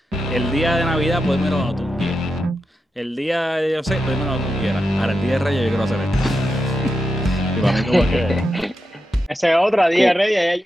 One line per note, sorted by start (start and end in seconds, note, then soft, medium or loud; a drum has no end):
0.13 1.22 C1 medium
0.13 1.24 C2 loud
1.25 1.60 F#1 medium
1.25 1.62 F#2 medium
1.62 1.98 C1 medium
1.62 1.93 C2 medium
2.01 2.36 F1 medium
2.01 2.37 F2 loud
3.87 4.59 C1 medium
3.87 4.62 C2 loud
4.64 6.10 G1 medium
4.64 6.13 G2 loud
6.13 7.22 C1 loud
6.13 7.25 C2 loud
6.13 kick loud
6.13 crash loud
6.50 ride medium
6.88 ride loud
7.25 7.61 F#1 medium
7.25 7.62 F#2 loud
7.25 kick loud
7.25 ride medium
7.62 7.99 C1 medium
7.62 7.93 C2 medium
7.62 snare loud
7.62 ride loud
8.00 8.36 F1 loud
8.00 8.37 F2 loud
8.00 kick loud
8.00 ride medium
8.38 ride loud
8.77 ride medium
9.14 kick loud
9.14 ride loud